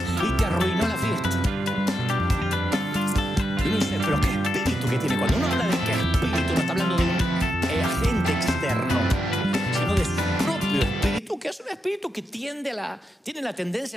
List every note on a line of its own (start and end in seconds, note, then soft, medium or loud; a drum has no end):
0.00 1.23 F2 medium
0.00 0.19 A4 medium
0.00 0.39 A4 medium
0.08 0.17 F2 medium
0.17 1.46 F3 medium
0.17 0.60 E4 medium
0.17 0.62 G4 medium
0.17 closed hi-hat medium
0.28 0.37 C2 medium
0.39 0.80 A4 medium
0.39 kick loud
0.39 closed hi-hat medium
0.50 0.68 F2 medium
0.60 1.02 E4 medium
0.60 0.82 A4 medium
0.60 closed hi-hat medium
0.80 0.90 E2 loud
0.80 1.45 C3 medium
0.80 1.46 A4 medium
0.80 1.24 C5 medium
0.80 snare loud
0.80 closed hi-hat loud
1.02 1.11 A2 loud
1.02 1.43 E4 medium
1.02 closed hi-hat medium
1.24 1.44 F2 medium
1.24 1.42 F#2 medium
1.24 1.46 B4 medium
1.24 closed hi-hat medium
1.44 1.71 G2 loud
1.44 3.14 G2 medium
1.44 2.09 G3 medium
1.44 2.10 D4 medium
1.44 1.68 F4 medium
1.44 3.36 B4 medium
1.44 kick loud
1.44 closed hi-hat loud
1.66 2.30 F4 medium
1.66 1.88 B4 medium
1.66 closed hi-hat medium
1.77 1.95 G3 medium
1.87 2.10 A4 medium
1.87 snare medium
1.87 closed hi-hat medium
1.98 2.16 B2 medium
2.09 3.60 G3 medium
2.09 2.29 D4 medium
2.09 2.52 G4 medium
2.09 closed hi-hat medium
2.19 2.37 F2 medium
2.30 2.42 D4 medium
2.30 kick loud
2.30 snare soft
2.30 closed hi-hat loud
2.41 2.68 F2 medium
2.41 2.72 F4 soft
2.51 2.93 D4 medium
2.51 2.74 B4 medium
2.51 closed hi-hat medium
2.72 3.34 D3 medium
2.72 2.82 G3 loud
2.72 3.39 F4 medium
2.72 2.95 A4 medium
2.72 snare loud
2.72 closed hi-hat medium
2.94 3.12 G3 loud
2.94 3.34 D4 medium
2.94 3.17 F4 medium
2.94 closed hi-hat medium
3.15 3.34 G2 medium
3.15 3.25 G2 medium
3.15 3.40 A4 medium
3.15 kick medium
3.15 snare soft
3.15 closed hi-hat medium
3.36 4.64 G2 medium
3.36 3.55 G3 loud
3.36 3.61 B4 medium
3.36 kick loud
3.36 closed hi-hat medium
3.57 4.21 F4 medium
3.57 4.02 A4 medium
3.57 kick medium
3.57 closed hi-hat medium
3.68 3.86 G2 medium
3.80 snare loud
3.80 closed hi-hat medium
3.90 3.99 G2 medium
4.00 5.31 G3 medium
4.00 4.43 D4 medium
4.00 4.45 G4 medium
4.00 closed hi-hat medium
4.12 4.21 D2 medium
4.22 5.50 F4 medium
4.22 kick loud
4.22 closed hi-hat medium
4.33 4.51 G2 medium
4.44 5.27 D4 medium
4.44 4.67 A4 medium
4.44 closed hi-hat medium
4.65 4.74 F2 medium
4.65 4.87 B2 medium
4.65 5.09 B4 medium
4.65 snare loud
4.65 closed hi-hat loud
4.87 5.08 A2 medium
4.87 4.95 B2 medium
4.87 snare soft
4.87 closed hi-hat medium
5.08 5.28 G2 medium
5.08 5.26 G2 medium
5.08 5.30 A4 medium
5.08 closed hi-hat medium
5.27 6.97 F2 medium
5.27 5.55 F2 medium
5.27 5.56 C3 medium
5.27 5.56 F3 medium
5.27 5.56 A3 medium
5.27 5.56 C4 medium
5.27 kick loud
5.27 crash medium
5.51 6.14 A4 medium
5.51 5.73 C5 medium
5.51 closed hi-hat medium
5.62 5.79 F3 medium
5.70 5.98 C3 medium
5.70 5.98 F3 medium
5.70 5.99 A3 medium
5.70 5.99 C4 medium
5.70 5.95 A4 medium
5.70 snare loud
5.70 closed hi-hat medium
5.82 6.00 A2 medium
5.93 6.35 E4 medium
5.93 6.36 G4 medium
5.93 snare soft
5.93 closed hi-hat medium
6.03 6.21 E2 medium
6.14 6.57 A4 medium
6.14 kick loud
6.14 snare soft
6.14 closed hi-hat loud
6.25 6.51 E2 medium
6.33 6.63 C3 medium
6.33 6.62 F3 medium
6.33 6.62 A3 medium
6.33 6.62 C4 medium
6.33 6.77 E4 medium
6.33 snare soft
6.33 closed hi-hat medium
6.38 6.58 C5 medium
6.56 7.21 C3 medium
6.56 6.66 F3 medium
6.56 7.44 A4 medium
6.56 6.79 A4 medium
6.56 snare loud
6.56 closed hi-hat medium
6.77 6.95 F3 medium
6.77 7.18 E4 medium
6.77 7.01 F4 medium
6.77 snare soft
6.77 closed hi-hat medium
6.98 7.20 F2 medium
6.98 7.07 F2 medium
6.98 7.18 C3 medium
6.98 7.17 F3 medium
6.98 7.18 A3 medium
6.98 7.18 C4 loud
6.98 7.21 A4 medium
6.98 kick medium
6.98 closed hi-hat medium
7.19 8.89 F2 medium
7.19 7.47 C3 medium
7.19 7.47 F3 medium
7.19 7.37 F3 loud
7.19 7.48 A3 medium
7.19 7.47 C4 medium
7.19 7.42 B4 medium
7.19 kick loud
7.19 closed hi-hat medium
7.40 7.84 A4 medium
7.40 8.06 A4 medium
7.40 kick medium
7.40 snare soft
7.40 closed hi-hat medium
7.53 7.70 F2 medium
7.62 7.90 C3 medium
7.62 7.90 F3 medium
7.62 7.91 A3 loud
7.62 7.90 C4 medium
7.62 snare loud
7.62 closed hi-hat medium
7.75 7.83 F2 medium
7.83 9.76 F3 medium
7.83 8.26 E4 medium
7.83 8.26 G4 medium
7.83 snare soft
7.83 closed hi-hat medium
7.96 8.04 C2 medium
8.04 8.49 A4 medium
8.04 kick loud
8.04 closed hi-hat medium
8.17 8.34 F2 medium
8.25 8.54 C3 medium
8.25 8.54 F3 medium
8.25 8.53 A3 medium
8.25 8.53 C4 medium
8.25 8.69 E4 medium
8.25 8.48 A4 medium
8.25 snare soft
8.25 closed hi-hat medium
8.47 8.56 E2 loud
8.47 9.12 C3 medium
8.47 9.12 A4 medium
8.47 8.90 C5 medium
8.47 snare loud
8.47 closed hi-hat medium
8.69 8.78 A2 loud
8.69 9.10 E4 medium
8.69 closed hi-hat medium
8.89 9.09 F2 medium
8.89 9.08 F#2 medium
8.89 9.11 C3 medium
8.89 9.11 F3 medium
8.89 9.11 A3 loud
8.89 9.12 C4 medium
8.89 9.12 B4 medium
8.89 closed hi-hat medium
9.09 10.80 G2 medium
9.09 9.38 G2 loud
9.09 9.39 D3 medium
9.09 9.39 F3 medium
9.09 9.40 B3 medium
9.09 9.40 D4 loud
9.09 kick loud
9.09 closed hi-hat loud
9.33 9.97 F4 medium
9.33 9.54 B4 medium
9.33 closed hi-hat medium
9.44 9.61 G3 medium
9.53 9.81 D3 medium
9.53 9.81 F3 medium
9.53 9.82 B3 medium
9.53 9.82 D4 medium
9.53 9.75 A4 medium
9.53 snare loud
9.53 closed hi-hat medium
9.65 9.83 B2 medium
9.75 11.18 G3 medium
9.75 10.17 D4 medium
9.75 10.18 G4 medium
9.75 closed hi-hat medium
9.88 10.04 F2 medium
9.97 10.39 F4 medium
9.97 kick loud
9.97 closed hi-hat loud
10.07 10.33 F2 medium
10.18 10.46 D3 medium
10.18 10.46 F3 medium
10.18 10.46 B3 medium
10.18 10.46 D4 medium
10.18 10.61 D4 medium
10.18 10.41 B4 medium
10.18 closed hi-hat medium
10.39 11.00 D3 medium
10.39 10.49 G3 loud
10.39 11.05 F4 medium
10.39 10.60 A4 medium
10.39 snare loud
10.39 closed hi-hat medium
10.60 10.79 G3 loud
10.60 11.01 D4 medium
10.60 10.81 F4 medium
10.60 snare soft
10.60 closed hi-hat medium
10.81 10.90 G2 medium
10.81 11.00 G2 medium
10.81 11.02 D3 medium
10.81 11.03 F3 medium
10.81 11.03 B3 medium
10.81 11.03 D4 medium
10.81 11.03 A4 medium
10.81 kick medium
10.81 snare soft
10.81 closed hi-hat medium
11.02 11.18 G2 medium
11.02 11.18 D3 medium
11.02 11.18 F3 medium
11.02 11.18 G3 loud
11.02 11.18 B3 medium
11.02 11.18 D4 medium
11.02 11.18 B4 medium
11.02 kick loud
11.02 closed hi-hat loud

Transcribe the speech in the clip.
y te arruinó la fiesta. Y uno dice, pero qué espíritu que tiene. Cuando uno habla de qué espíritu, no está hablando de un eh, agente externo, sino de su propio espíritu, que es un espíritu que tiende la, tiene la tendencia